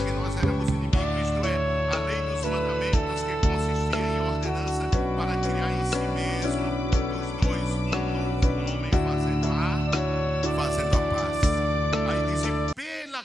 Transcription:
Already playing: G1 A2 E3 C#4 G4 A4 B4 G5 C#6
0.42 C#2 C#4 G4 B4, mid tom
0.68 floor tom
0.93 D2 A2 D3 D4 E4 F#4 D5 F#5 E6, kick, crash
1.43 D4 E4 A4 C#5, closed hi-hat
1.93 D4 E4 A4, cross-stick, closed hi-hat
2.43 A3 D4 E4 F#4 A4 B4, closed hi-hat
2.93 E3 D4 E4 A4, kick, closed hi-hat
3.17 closed hi-hat
3.43 D2 D4 E4 F#4, kick, closed hi-hat
3.93 A3 D4 E4 F#4 A4, cross-stick, closed hi-hat
4.43 D4 E4 F#4, closed hi-hat
4.68 closed hi-hat
4.92 B1 B2 C#4 D4 F#4 B4 B5 D6, kick, closed hi-hat
5.43 C#4 D4 B4, closed hi-hat
5.92 C#4 D4 B4, cross-stick, closed hi-hat
6.42 C#4 D4 E4 F#4, closed hi-hat
6.92 F#3 C#4 D4 A4, kick, closed hi-hat
7.42 B1 C#4 D4 B4, kick, closed hi-hat
7.92 C#4 D4 F#4, cross-stick, closed hi-hat
8.42 C#4 D4 B4, kick, closed hi-hat
8.67 closed hi-hat
8.92 D2 A2 D3 D4 E4 F#4 F#5 E6, kick, closed hi-hat
9.42 D4 E4 F#4, closed hi-hat
9.87 D5
9.92 D4 E4 F#4, cross-stick, closed hi-hat
9.97 C#5
10.43 A3 D4 E4 F#4 D5, closed hi-hat
10.92 E3 D4 E4 F#4 D6, kick, closed hi-hat
11.18 closed hi-hat
11.42 D2 D4 E4 A4, kick, closed hi-hat
11.92 A3 D4 E4 F#4 A4, cross-stick, closed hi-hat
12.43 D4 E4 A4, closed hi-hat
12.68 closed hi-hat

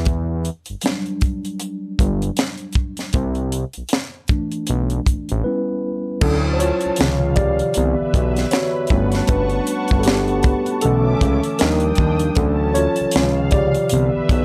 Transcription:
Already playing: E2
0.05 kick, closed hi-hat
0.45 closed hi-hat
0.66 closed hi-hat
0.70 G1
0.81 F#3 G3 D4, closed hi-hat
0.86 snare
1.06 closed hi-hat
1.21 kick, closed hi-hat
1.45 closed hi-hat
1.60 closed hi-hat
1.99 G1, kick, closed hi-hat
2.22 closed hi-hat
2.37 snare, closed hi-hat
2.58 closed hi-hat
2.73 kick, closed hi-hat
2.97 snare, closed hi-hat
3.13 C2, kick, closed hi-hat
3.35 closed hi-hat
3.52 closed hi-hat
3.73 closed hi-hat
3.77 B1
3.89 closed hi-hat
3.93 snare
4.28 E3 A3 D4, kick, closed hi-hat
4.52 closed hi-hat
4.67 B1, closed hi-hat
4.90 closed hi-hat
5.06 A1, kick, closed hi-hat
5.29 A1, closed hi-hat
5.44 G3 B3 C#4 E4 B4
6.21 D2 F#3 C#4 E4 A4 A5, kick, crash
6.53 C5
6.59 F4 C#5, closed hi-hat
6.81 closed hi-hat
6.86 C#2
6.96 C3 D#3 F3 F5, closed hi-hat
7.00 C#2, snare
7.36 G4 D5, kick, closed hi-hat
7.59 closed hi-hat
7.74 C2 D3 E3 B3 B4 E5, closed hi-hat
8.01 B1
8.14 B1, kick, closed hi-hat
8.36 snare, closed hi-hat
8.51 F#4 C#5, snare, closed hi-hat
8.87 G3 C#4 F#5 A5 C#6, kick, closed hi-hat
8.91 G1 A3 B3
9.12 snare, closed hi-hat
9.27 G1 D4 B4, kick, closed hi-hat
9.50 closed hi-hat
9.67 closed hi-hat
9.88 kick, closed hi-hat
9.92 G1
10.00 A4, closed hi-hat
10.05 B3 G4, snare
10.28 closed hi-hat
10.43 kick, closed hi-hat
10.66 closed hi-hat
10.81 B1 D3 E3 A3 C#4 A4 E5 D6, closed hi-hat
11.21 C#2, kick, closed hi-hat
11.43 closed hi-hat
11.59 D#2 F3 G3 D4 A#4 G5 D#6, snare, closed hi-hat
11.80 closed hi-hat
11.95 D#2, kick, closed hi-hat
12.19 closed hi-hat
12.35 D2 E3 F#3 C#4 A4 A5, kick, closed hi-hat
12.74 F4 C#5, closed hi-hat
12.96 closed hi-hat
13.01 C#2
13.11 C3 D#3 F3 F5, closed hi-hat
13.16 C#2, snare
13.51 G4 D5, kick, closed hi-hat
13.74 closed hi-hat
13.89 C2 D3 E3 B3 B4 E5, closed hi-hat
14.16 B1
14.29 B1, kick, closed hi-hat

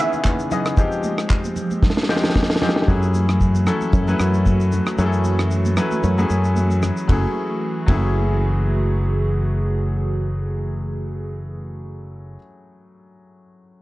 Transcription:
Already playing: C#3 C#4 B4
0.00 D#3 E3 B3 C#4 G#4 E5
0.13 high conga, shaker
0.25 kick, clap, high conga, shaker
0.39 shaker
0.51 E3 B3 C#4 D#4 G#4 D#5, low conga, shaker
0.66 cross-stick, shaker
0.77 F3 G#3 C4 D#4 G4, kick, shaker
0.92 shaker
1.04 high conga, shaker
1.18 cross-stick, shaker
1.30 kick, clap, shaker
1.44 high conga, shaker
1.56 low conga, shaker
1.71 high conga, shaker
1.83 kick, snare, low conga
1.90 snare
1.97 snare, high conga
2.03 snare
2.09 F3 G#3 C4 D#4 G4, snare
2.16 snare
2.24 snare, high conga
2.30 snare
2.35 kick, snare, high conga
2.43 snare
2.50 snare
2.56 snare
2.62 F3 G#3 C4 D#4 G4, snare, low conga
2.69 snare
2.76 snare
2.82 snare
2.88 F#2 E3 F#3 A3 C#4 E4 F#4 G#4, kick, shaker
3.03 shaker
3.14 high conga, shaker
3.29 cross-stick, shaker
3.41 kick, shaker
3.55 high conga, shaker
3.67 F#3 A3 C#4 E4 A4, cross-stick, low conga, shaker
3.81 high conga, shaker
3.93 F#2, kick, low conga, shaker
4.07 F#3 A3 C#4 E4 B4, high conga, shaker
4.19 F#2, cross-stick, shaker
4.34 shaker
4.46 kick, high conga, shaker
4.60 shaker
4.72 low conga, shaker
4.87 cross-stick, shaker
4.99 F#2 F#3 A3 C#4 E4 G#4, shaker
5.06 A4
5.13 shaker
5.25 high conga, shaker
5.39 cross-stick, shaker
5.51 shaker
5.66 high conga, shaker
5.77 F#3 A3 C#4 E4 B4, cross-stick, low conga, shaker
5.92 high conga, shaker
6.04 F#2, low conga, shaker
6.18 F#3 A3 C#4 E4 G#4, high conga, shaker
6.30 F#2, shaker
6.44 shaker
6.56 high conga, shaker
6.71 shaker
6.83 cross-stick, low conga, shaker
6.97 shaker
7.07 F#1 E3 F#3 A3 C#4 E4 F#4 G#4, kick, ride, high conga
7.12 G#4
7.86 F#1 F#3 A3 C#4 E4, kick, ride, high conga
7.90 G#4

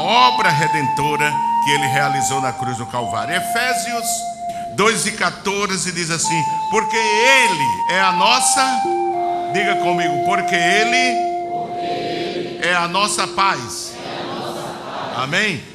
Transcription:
Already playing: A3 G5
0.10 A#5
0.18 A5
1.30 A#5
1.77 G5
3.00 F5
6.24 A5
6.95 A#5
8.00 A5
8.37 G5
8.85 F4
9.14 F5

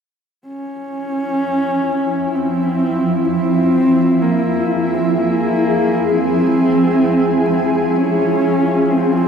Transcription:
0.47 C#4 E4
0.92 F3
2.35 C4
3.28 C4
3.75 G#4
4.22 A#3
4.94 C4
5.19 A#3
6.10 C4
7.49 C4
7.97 C#4 F4
8.91 C4

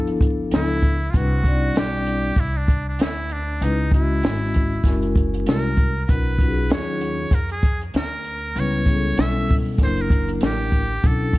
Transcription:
Already playing: G1 F3 B3 D4 E4 A4
0.07 closed hi-hat
0.21 kick, closed hi-hat
0.51 C#2 E4, snare, closed hi-hat
0.82 kick, closed hi-hat
1.11 C2 G3 C4 D4 E4 F4, kick, closed hi-hat
1.16 F#4 B4
1.44 G3 C4 D4 D#4 D5, kick, closed hi-hat
1.53 E4
1.75 B1 G4, snare, closed hi-hat
2.07 closed hi-hat
2.36 C2 E4, kick, closed hi-hat
2.57 D4
2.68 kick, closed hi-hat
2.89 D4
2.99 D2 E4, snare, closed hi-hat
3.30 D4, closed hi-hat
3.60 C#2 G#3 C#4 D#4 E4 B4, closed hi-hat
3.91 G#3 C#4 E4 F#4 D#5, kick, closed hi-hat
4.23 G#1, snare, closed hi-hat
4.54 kick, closed hi-hat
4.84 F#1 G#3 C#4 E4 F#4 A#4, kick, snare, closed hi-hat
5.02 closed hi-hat
5.16 kick, closed hi-hat
5.34 closed hi-hat
5.46 C2 A#4, snare, closed hi-hat
5.77 kick, closed hi-hat
6.05 F#3 C#4 A#4
6.09 B1 D#4 F4 A#4 B4, kick, closed hi-hat
6.39 F#3 C#4 D#4 F4 F#4, kick, closed hi-hat
6.48 G#4
6.70 D#2 C#5, snare, closed hi-hat
7.01 closed hi-hat
7.31 F2 A#4, kick, closed hi-hat
7.50 G#4, closed hi-hat
7.63 kick, closed hi-hat
7.81 closed hi-hat
7.94 D2 A#4, snare, closed hi-hat
8.24 closed hi-hat
8.55 C#2 G3 B3 C#4 E4 B4, closed hi-hat
8.60 C#5
8.86 G3 B3 C#4 E4 G#4, kick, closed hi-hat
8.95 A4
9.17 B1 E5, snare, closed hi-hat
9.48 kick, open hi-hat
9.78 F#1 F#3 A#3 D4 E4 A#4, kick, snare, closed hi-hat
9.84 C5
9.97 closed hi-hat
10.02 A#4
10.10 kick, closed hi-hat
10.28 closed hi-hat
10.41 A1, snare, closed hi-hat
10.45 G4
10.72 kick, closed hi-hat
11.02 B1 F#3 C#4 D4 E4 A4, kick, closed hi-hat
11.07 A4
11.33 F#3 C#4 D4 E4, kick

